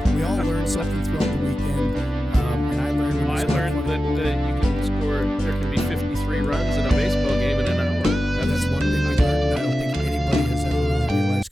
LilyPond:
<<
  \new Staff \with { instrumentName = "Lead electric guitar" } { \time 6/8 \key g \mixolydian \tempo 4. = 53 r2. | r2. | r2 r8 e''8 | d''4. b'4 c''8 |
d''8 e''8 f''8 f''4 g''8 | }
  \new Staff \with { instrumentName = "Overdriven electric guitar" } { \time 6/8 \key g \mixolydian g8 d'8 g8 d'8 b'8 d'8 | d8 d'8 d8 d'8 a'8 d'8 | g8 d'8 g8 d'8 b'8 d'8 | r2. |
r2. | }
  \new Staff \with { instrumentName = "Steel-string acoustic guitar" } { \time 6/8 \key g \mixolydian <g, d g b d' b'>16 <g b d' b'>8 <g b d' b'>16 <g b d' b'>8 <g, d g b d' b'>16 <g b d' b'>8 <g b d' b'>16 <g b d' b'>8 | <d f d' f' a'>16 <d' f' a'>8 <d' f' a'>16 <f d' f' a'>8 <d f d' f' a'>16 <d' f' a'>8 <d' f' a'>16 <f d' f' a'>8 | <g, d g b d' b'>16 <g b d' b'>8 <g b d' b'>16 <g b d' b'>8 <g, d g b d' b'>16 <g b d' b'>8 <g b d' b'>16 <g b d' b'>8 | <g, d g b d' b'>8 <g b d' b'>8 <g b d' b'>8 <g, d g b d' b'>8 <g b d' b'>8 <g d'>8 |
<d f d' f' a'>8 <d' f' a'>8 <f d' f' a'>8 <d f d' f' a'>8 <f d' f' a'>8 <d' f' a'>8 | }
  \new Staff \with { instrumentName = "Fingered electric bass" } { \clef bass \time 6/8 \key g \mixolydian g,,4 g,,8 f,,8 g,,8 c,8 | d,8 d,8 d,8 d,8 d,8 c,8 | g,,4 g,,8 f,,8 g,,8 g,,8 | g,,8 g,,8 f,8 g,,8 f,,8 d,8 |
d,8 c8 d,8 d,8 d,8 g,8 | }
  \new DrumStaff \with { instrumentName = "Drums" } \drummode { \time 6/8 <hh bd>8 hh8 hh8 <hh sn>8 hh8 hh8 | <hh bd>8 hh8 hh8 <hh sn>8 hh8 hh8 | <hh bd>8 hh8 hh8 <hh sn>8 hh8 hh8 | <cymc bd>8 cymr8 cymr8 <cymr sn>8 cymr8 cymr8 |
<bd cymr>8 cymr8 cymr8 <cymr sn>8 cymr8 cymr8 | }
>>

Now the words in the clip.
We all learned something throughout the weekend. Um, and I learned when Well, you I score learned 20, that uh, you can score. There can be 53 runs in a baseball game in an hour. That's, that's one thing we learned, and I don't think anybody has ever really realized